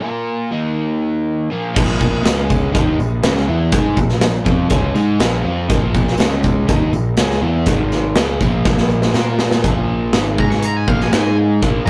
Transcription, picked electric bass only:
1.76 A#1
2.26 C#2
2.75 D#2
3.00 A#1
3.24 C#2
3.49 E2
3.72 G#2
3.97 A#1
4.22 A#1
4.46 F2
4.71 C#2
4.95 G#2
5.20 A#1
5.45 F2
5.70 A#1
6.20 C#2
6.69 D#2
6.92 A#1
7.17 C#2
7.42 E2
7.67 G#1
8.16 C#2
8.41 A#1
9.14 A#2
9.64 A#1
10.14 G#1
10.39 G#2
10.88 A#1
11.14 G#2
11.62 A#1

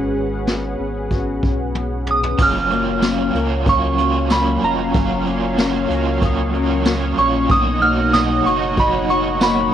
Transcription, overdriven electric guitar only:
2.38 F#3 A#3 C#4 F4
2.69 C#4 F4
2.73 A#3
3.02 F#3 A#3 C#4 F4
3.33 C#4 F4
3.37 A#3
3.66 F#3 A#3 C#4 F4
3.98 C#4 F4
4.02 A#3
4.30 F#3 A#3 C#4 F4
4.61 C#4 F4
4.66 A#3
4.93 F#3 A#3 C#4 F4
5.25 C#4 F4
5.29 A#3
5.57 F#3 A#3 C#4 F4
5.88 C#4 F4
5.93 A#3
6.20 F#3 A#3 C#4
6.25 F4
6.53 C#4 F4
6.57 A#3
6.85 F#3 A#3 C#4 F4
7.18 A#3 C#4 F4
7.49 B2 F#3 A#3 D#4 F#4
7.81 D#4 F#4
7.85 A#3
8.13 B2 F#3 A#3 D#4 F#4
8.44 D#4 F#4
8.49 A#3
8.77 F#3 A#3 D#4
8.81 F#4
9.09 D#4 F#4
9.13 A#3
9.40 B2 F#3 A#3 D#4 F#4

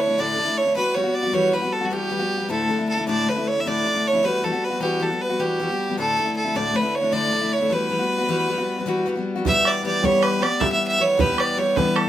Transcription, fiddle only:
0.00 C#5
0.20 D5
0.57 C#5
0.76 B4
0.94 C#5
1.15 D5
1.34 C#5
1.53 B4
1.73 A4
1.85 F#4
1.93 G4
2.51 A4
2.89 A4
3.08 D5
3.29 B4
3.47 C#5
3.60 E5
3.68 D5
4.07 C#5
4.25 B4
4.44 A4
4.64 B4
4.82 G4
5.03 A4
5.21 B4
5.40 G4
5.99 A4
6.37 A4
6.56 D5
6.76 B4
6.95 C#5
7.13 D5
7.53 C#5
7.73 B4
9.47 E5
9.67 D5
9.87 D5
10.04 C#5
10.23 B4
10.42 D5
10.60 E5
10.72 E5
10.88 E5
11.01 C#5
11.20 B4
11.40 D5
11.58 C#5
11.76 B4
11.96 A4

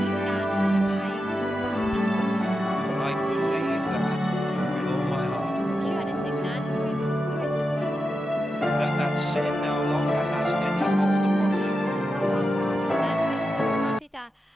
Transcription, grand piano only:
Already playing: G2 G3
0.12 D4
0.35 E4
0.58 G4
0.80 D5
1.04 G4
1.27 E4
1.49 D4
1.72 A2
1.95 G3
2.18 C#4
2.41 E4
2.66 G4
2.89 C#5
3.14 G4
3.38 E4
3.61 C#4
3.85 D2
4.10 F#3
4.32 D4 F#4
4.57 B1
4.83 F#3
5.07 D4 F#4
5.32 A1
5.57 G3
5.84 C#4 A4
6.12 D2
6.41 F#3
6.70 A3
6.99 A4
7.27 F#4
7.41 D4 D5
7.55 A4
7.81 E4 F#4 E5
8.09 A4
8.36 A3
8.61 D2 D3 F4 D5 F5
9.34 A3 D4 A4 D5
10.08 A3 D4 E4 A4 E5
10.45 F4 F5
10.80 D2 D3 G4 D5 G5
11.51 G3 F4 A4 A#4 A5
11.87 C4 C5
12.21 G3 D4 F4 A#4 D5
12.89 A1 A2 E4 C#5 E5
13.59 A3 C#4 E4 A4 C#5

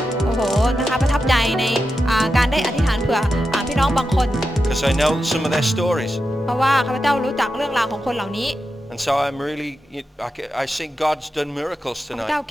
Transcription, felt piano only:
0.20 C3
0.42 G4
0.65 C4
0.78 C4
1.01 D4
1.23 C4
1.45 E4
1.53 F#4
1.76 C3
1.98 B3
2.20 E3
2.34 E3
2.56 F#3
2.78 E3
3.01 G#3
3.09 G#3
3.31 E2
3.53 B3
3.76 E3
3.89 E3
4.12 F#3
4.34 E3
4.56 G#3
4.64 G#3
4.87 E3
5.09 E3
5.31 E3
5.45 E3
5.53 A3

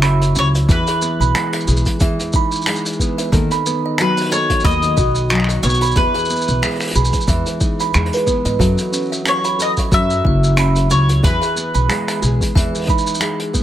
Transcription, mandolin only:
Already playing: E5
0.39 C#5
0.71 B4
4.01 B4
4.32 C#5
4.65 D#5
5.63 C#5
5.97 B4
9.28 C#5
9.62 D#5
9.94 E5
10.91 C#5
11.24 B4

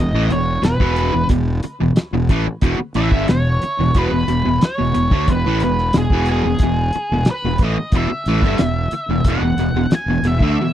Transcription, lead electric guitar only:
Already playing: D#5
0.32 C#5
0.65 B4
2.97 E5
3.29 C#5
3.98 B4
4.65 C#5
5.30 B4
5.64 B4
5.98 G#4
6.32 G#4
7.31 B4
7.65 D#5
7.97 E5
9.30 F#5
9.95 G#5
10.27 E5

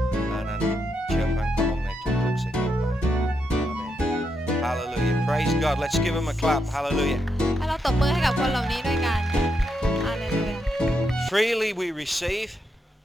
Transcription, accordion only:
Already playing: C5
0.14 C#5
0.44 E5
0.63 F5
0.93 F#5
1.11 G5
1.41 G#5
1.58 A5
1.88 B5
2.05 A5
2.66 A4
2.78 B4
2.91 C#5
3.03 D5
3.15 F#5
3.27 A5
3.39 C#6
3.52 D6
3.64 C#6
3.75 B5
3.87 A5
4.00 G#5
4.11 F#5
4.23 E5
4.36 D#5
4.48 D5
4.61 C#5
4.72 E5
4.85 F#5
4.97 G#5
8.18 C#5
8.36 F#5
8.67 A5
8.85 G#5

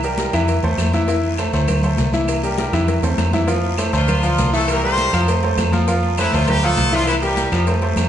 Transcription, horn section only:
3.95 F3 D4 F4
4.54 A3 F4 A4
4.70 A#3 G4 A#4
4.84 C4 A4 C5
6.19 E3 C4 E4
6.35 F3 D4 F4
6.49 G3 D4 G4
6.64 A3 F4 A4
6.93 F3 D4 F4
7.08 E3 C4 E4
7.23 G3 E4 G4

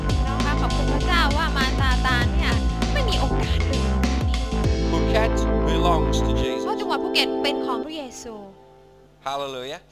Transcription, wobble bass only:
Already playing: G1
0.27 A1
0.70 G1
1.00 A1
1.61 A1
2.09 C2
2.69 A1
3.13 A1
3.30 G1
3.43 E2
3.73 C2
4.51 A1
4.64 A1

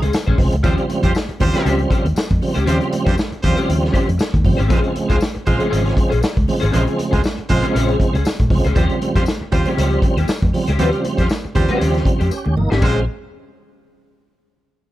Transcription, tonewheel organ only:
0.38 C#3 F3 G#3 C4
0.63 C#3 F3 G3 C4
1.40 C#3 F3 G3 C4
2.42 C#3 F3 G3 C4
2.67 C#3 F3 G3 C4
3.43 C#3 F3 G3 C4
4.45 C#3 F3 G3 C4
4.70 C#3 F3 G#3 C4
5.46 C#3 F3 G#3 C4
6.48 C#3 F3 G#3 C4
6.73 C#3 F3 G#3 C4
7.49 C#3 F3 G#3 C4
8.50 C#3 F3 G#3 C4
8.75 C#3 F3 G3 B3
8.82 C4
9.52 C#3 F3 G3 C4
10.53 C#3 F3 G3 C4
10.79 C#3 F3 G3 C4
11.55 C#3 F3 G3 C4
12.31 C#4 G4
12.56 A#3 D#4
12.71 G3 C4
12.82 C#3 F3 G#3 C4

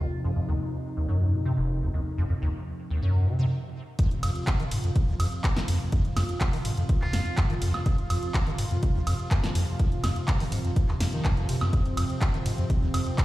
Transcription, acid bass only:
0.00 D#2
0.24 F2
0.36 F2
0.48 D#2
0.97 D#2
1.09 F#2
1.33 C3
1.45 C3
1.57 F1
1.81 F2
1.94 D#2
2.18 F2
2.30 F2
2.42 D#2
2.90 D#2
3.02 F#2
3.26 C3
3.39 C3
3.99 F2
4.23 F2
4.60 D#3
4.71 G#2
4.84 F2
5.08 D#2
5.20 F2
5.44 F2
5.56 D#3
5.68 F2
5.92 F2
6.16 F2
6.53 D#3
6.65 G#2
6.77 F2
7.02 D#2
7.13 F2
7.38 F2
7.50 D#3
7.62 F2
7.86 F2
8.10 F2
8.47 D#3
8.59 G#2
8.71 F2
8.95 D#2
9.07 F2
9.31 F2
9.44 D#3
9.55 F2
9.80 F2
10.04 F2
10.41 D#3
10.52 G#2
10.65 F2
10.89 D#2
11.00 F2
11.13 D#3
11.25 F2
11.37 F2
11.49 C3
11.61 F#2
11.73 F2
11.97 F2
12.34 D#3
12.46 G#2
12.58 F2
12.82 D#2
12.94 F2
13.18 F2

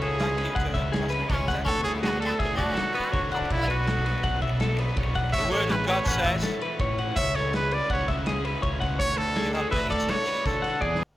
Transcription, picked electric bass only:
Already playing: C#2
0.56 C#2
0.74 C#2
1.29 C#2
1.48 C#2
1.66 D2
1.83 D2
2.40 D2
2.58 D2
3.13 D3
3.50 B1
4.24 B1
4.42 B1
4.97 B1
5.15 B1
5.33 A1
5.51 A1
6.06 A1
6.24 A1
6.79 A2
7.17 C#2
7.90 C#2
8.08 C#2
8.63 C#2
8.81 C#2
8.99 D2
9.17 D2
9.73 D2
9.91 D2
10.46 D3
10.82 E2

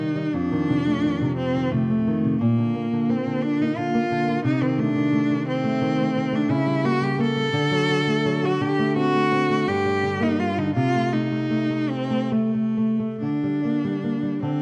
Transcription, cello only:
Already playing: D#4
0.34 D4
1.37 C4
1.71 A3
2.40 A#3
3.10 C4
3.43 D4
3.61 D#4
3.77 F4
4.45 D#4
4.62 C4
4.79 D4
5.48 C4
6.35 D4
6.51 E4
6.85 F#4
7.03 G4
7.20 A4
8.45 F#4
8.62 G4
8.97 F#4
9.68 G4
10.23 D#4
10.40 F4
10.59 D#4
10.75 F4
11.12 D#4
11.89 C4
12.32 A3
13.22 D4
14.43 C4

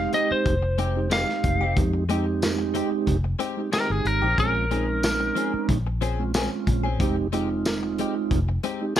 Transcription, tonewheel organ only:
Already playing: G#3 C4 D#4 G4
0.96 G#3 C4 D#4 G4
1.11 G#3 C4 D#4 G4
1.77 G#3 C4 D#4 G4
2.10 G#3 C4 D#4 G4
3.57 G#3 C4 D#4 G4
3.73 G#3 C4 D#4 G4
4.39 G#3 C4 C#4 F4
4.71 G#3 C4 C#4 D#4
6.19 G#3 C4 C#4 F4
6.35 G#3 C4 C#4 F4
7.00 G#3 C4 D#4 G4
7.32 G#3 C4 D#4 F4
8.81 G#3 C4 D#4 G4
8.97 G#3

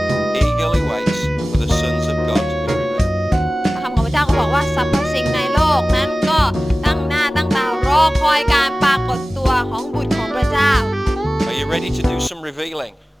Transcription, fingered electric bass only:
Already playing: F2
0.42 A#1
0.74 D2
1.06 muted fingered electric bass stroke
1.23 D2
1.55 D2
1.71 D#2
2.99 F#2
3.32 D#2
3.97 D2
4.29 D#2
5.57 F2
5.90 F#2
6.39 F#2
6.55 D2
6.86 D#2
7.35 F2
7.83 C#2
8.81 muted fingered electric bass stroke
8.97 A#1
9.30 F#1
9.45 G1
9.94 A1
10.42 G1
10.59 G2
11.24 D2
11.57 G1
11.88 B1
12.05 C2

